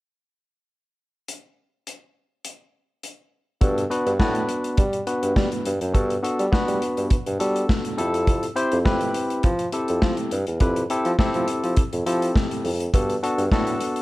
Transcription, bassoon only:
3.62 G2
4.06 G2
4.20 A2
4.78 G3
5.23 G2
5.36 G3
5.66 G2
5.81 F#2
5.94 G2
6.39 G3
6.53 G3
6.68 G3
6.97 G2
7.27 G2
7.40 G3
7.98 F2
8.72 F2
8.86 F2
9.44 F3
9.89 F2
10.02 F3
10.32 G2
10.47 E2
10.61 F2
11.05 F3
11.19 F3
11.35 F3
11.63 F3
11.93 F2
12.06 F3
12.64 F2
12.94 G2
13.38 G2
13.51 A2

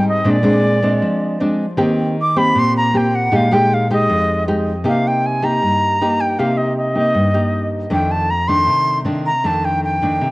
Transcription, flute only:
0.09 D#5
0.30 D5
2.21 D6
2.38 B5
2.59 C6
2.77 A#5
2.97 G5
3.15 F#5
3.36 F5
3.54 G5
3.74 F5
3.93 D#5
4.88 F5
5.07 G5
5.26 G#5
5.44 A#5
6.21 G5
6.39 F5
6.57 D#5
6.77 D#5
7.92 G5
8.11 A5
8.30 A#5
8.48 C6
9.26 A#5
9.46 A5
9.65 G5
9.84 G5

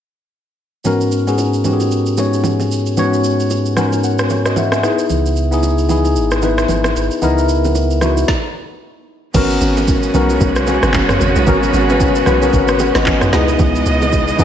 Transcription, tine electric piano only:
0.84 G#2 B3 C#4 F#4 A#4
1.26 G#2 B3 C#4 F#4 G#4
1.64 G#2 B3 C#4 F#4 G4
1.73 G#4
2.17 G#2 B3 C#4 F#4 C#5
2.97 G#2 B3 C#4 F#4 C#5
3.76 G#2 B3 C#4 F#4 A#4 G#5
4.04 F#5
4.31 C#5
4.46 F#4 D#5
4.57 A#4 E5 F#5
4.73 B4 G#5
4.83 B3 D#4 E4 G#4
5.51 B3 D#4 E4 G#4
5.89 B3 D#4 E4 G#4
6.42 B3 D#4 E4 B4
7.22 B3 D#4 E4 A#4
8.01 B3 D#4 E4 F#4
9.34 B3 C#4 F#4 A#4
10.14 B3 C#4 F#4 A#4
10.67 B3 C#4 F#4 C#5
11.46 B3 C#4 F#4 A#4
11.88 B3 C#4 F#4 B4
12.26 B3 C#4 F#4 B4
12.41 B3 C#4 F#4 A#4
12.69 B4 G#5
12.80 A#4 F#5
12.96 F#4 D#5
13.07 C#5
13.22 D#4 B4
13.32 B3 D#4 E4 G#4
14.38 B3 D#4 E4 G#4

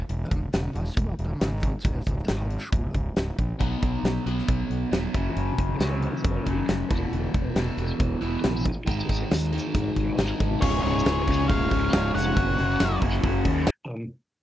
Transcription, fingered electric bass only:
0.10 E1
0.31 E1
0.53 E1
0.75 E1
0.97 E1
1.19 E1
1.41 G#1
1.84 C#1
2.07 C#1
2.29 G#1
2.72 C#1
2.94 C#1
3.16 C#1
3.39 A#1
3.61 B1
3.82 B1
4.03 B1
4.26 B1
4.48 B1
4.70 B1
4.92 D#1
5.14 F#1
5.36 F#1
5.58 F#1
5.80 C#2
6.24 F#1
6.47 F#1
6.69 F1
6.91 E1
7.12 E1
7.34 E1
7.55 E1
7.77 E1
8.00 E1
8.22 E1
8.44 A#1
8.88 G#1
9.09 G#1
9.31 D#2
9.75 G#1
9.96 G#1
10.18 G#1
10.40 G#1
10.62 C#1
10.84 C#1
11.06 C#1
11.28 C#2
11.49 C#1
11.71 C#1
11.93 C#1
12.15 F1
12.36 F#1
12.59 F#1
12.81 F#1
13.02 F#1
13.23 F#1
13.45 D#2
13.67 F#1

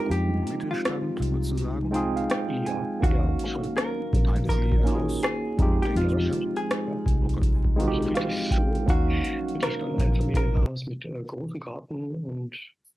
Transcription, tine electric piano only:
Already playing: G#3 C4 D#4 F4 G4
1.91 G#3 C4 D#4 F4 G5
1.96 G#4
2.16 F5
2.30 G5
2.66 G#5
3.00 A#3 C#4 D#4
3.04 F#4 F5
4.83 A#3 C#4 D#4 F4
4.88 F#4
4.95 G#4
5.57 G3 C4 D#4 F4
5.62 G#3 G4
7.76 G#3 C4 D#4
7.80 F4 F#4
7.88 G4
8.15 F5
8.52 G5
8.86 A#3 C#4 D#4 F5
8.91 F#4

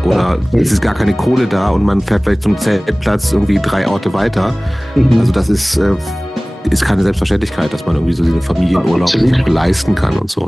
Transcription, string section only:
Already playing: C#3 C#4 E4 B4 D#5
0.72 D#3 C#4 F#4 A#4 D#5
2.46 D#3 C#4 F#4 A#4 D#5
3.22 C#3 C#4 E4 B4 D#5
3.54 C#3 C#4 E4 B4 E5
4.33 C#3 C#4 E4 B4 E5
4.78 C#3 C#4 E4 B4 D#5
5.72 D#3 C#4 F#4 A#4 D#5
7.46 D#3 C#4 F#4 A#4 D#5
8.22 C#3 C#4 E4 B4 D#5
8.54 C#3 C#4 E4 B4 E5
9.33 C#3 C#4 E4 B4 E5
9.78 C#3 C#4 E4 B4 D#5

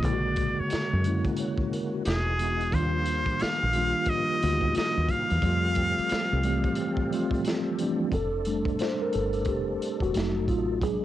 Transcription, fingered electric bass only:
0.04 A#1
0.60 muted fingered electric bass stroke
0.73 muted fingered electric bass stroke
0.93 F#2
2.07 E1
2.74 D#2
3.27 muted fingered electric bass stroke
3.42 muted fingered electric bass stroke
3.63 A#1
4.43 D2
4.77 muted fingered electric bass stroke
4.97 D#2
5.31 E2
5.43 F2
5.99 muted fingered electric bass stroke
6.12 muted fingered electric bass stroke
6.33 C2
8.13 F1
9.15 G1
9.47 F1
10.02 E1
10.16 F1
10.49 A1
10.83 A#1

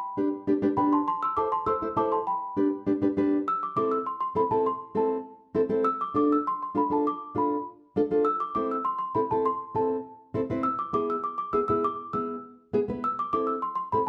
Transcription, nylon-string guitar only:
0.17 D4 G4 B4
0.47 D4 G4 B4
0.62 D4 G4 B4
0.77 D4 G4 B4
1.37 E4 A4 C5
1.66 E4 A4 C5
1.82 E4 A4 C5
1.97 E4 A4 C5
2.57 D4 G4 B4
2.87 D4 G4 B4
3.02 D4 G4 B4
3.17 D4 G4 B4
3.76 C4 E4 A4
4.35 C4 E4 A4
4.51 C4 E4 A4
4.95 C4 E4 A4
5.55 C4 E4 A4
5.69 C4 E4 A4
6.14 D4 F4 A4
6.75 D4 F4 A4
6.90 D4 F4 A4
7.35 D4 F4 A4
7.96 D4 F4 A4
8.11 D4 F4 A4
8.56 C4 E4 A4
9.15 C4 E4 A4
9.31 C4 E4 A4
9.75 C4 E4 A4
10.34 C4 E4 A4
10.50 C4 E4 B4
10.93 B3 E4 G#4
11.53 B3 E4 G#4
11.69 B3 E4 G#4
12.14 B3 E4 G#4
12.73 B3 E4 G#4
12.88 B3 E4 B4
13.33 C4 E4 A4
13.93 C4 E4 A4

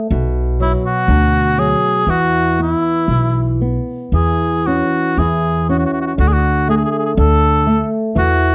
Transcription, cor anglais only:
0.62 E4
0.86 F#4
1.59 G#4
2.10 F#4
2.63 E4
4.15 G#4
4.67 F#4
5.19 G#4
5.70 F#4
5.79 F#4
5.86 F#4
5.93 F#4
6.01 F#4
6.07 F#4
6.20 F#4
6.28 G#4
6.33 F#4
6.70 G#4
6.77 G#4
6.85 G#4
6.92 G#4
6.99 G#4
7.06 G#4
7.19 A4
8.18 F#4

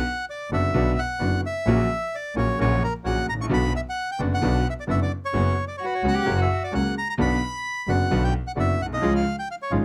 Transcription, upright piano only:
0.51 F#1 F#2 D3 F#3 B3 F#4
0.74 B1 B2 D3 F#3 B3 F#4
1.21 F#1 F#2 D3 F#3 B3 F#4
1.67 A#1 A#2 C#3 F#3 A#3 F#4
2.36 A#1 A#2 C#3 F#3 A#3 F#4
2.60 A#1 A#2 C#3 F#3 A#3 F#4
3.06 A#1 A#2 C#3 F#3 A#3 F#4
3.34 G#1
3.41 A1 A#1
3.49 B1 B2 D3 F#3 B3 F#4
4.19 F#1 F#2 D3 F#3 B3 F#4
4.41 B1 B2 D3 F#3 B3 F#4
4.87 F#1 F#2 D3 F#3 B3 F#4
5.33 F#2 C#3 F#3 B3 F#4
6.04 C#2 C#3 F#3 B3 F#4
6.25 F#2 C#3 F#3 A#3 F#4
6.73 C#2 C#3 F#3 A#3 F#4
7.17 B1 B2 D3 F#3 B3 F#4
7.88 F#1 F#2 D3 F#3 B3 F#4
8.11 B1 B2 D3 F#3 B3 F#4
8.56 F#1 F#2 D3 F#3 B3 F#4
8.86 A#1
8.93 B1
8.97 C2
9.02 C#2 C#3 F3 G#3 F4
9.72 G#1 G#2 C#3 F3 G#3 F4

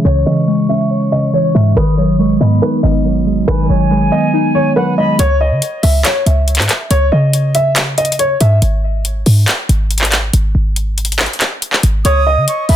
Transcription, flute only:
0.05 C#6
1.76 D#6
2.19 C#6
2.41 B5
3.48 G#5
4.77 F#5
4.98 B5
12.05 D#6
12.48 C#6
12.69 B5

